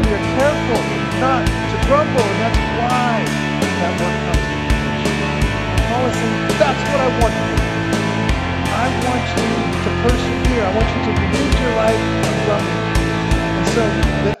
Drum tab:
RD |x-x-x-x-x-x-x-x-|x-x-x-x-x-x-x-x-|x-x-x-x-x-x-x-x-|x-x-x-x-x-x-----|
SD |-o--o-------o---|----o-------o---|----o-------o---|-o--o----------o|
T2 |----------------|----------------|----------------|--------------o-|
BD |o-------o-o---o-|--------o-o---o-|o-------o-o---o-|--------o-o-o---|

RD |x-x-x-x-x-x-x-x-|
SD |----o-------o---|
T2 |----------------|
BD |o-------o-o---o-|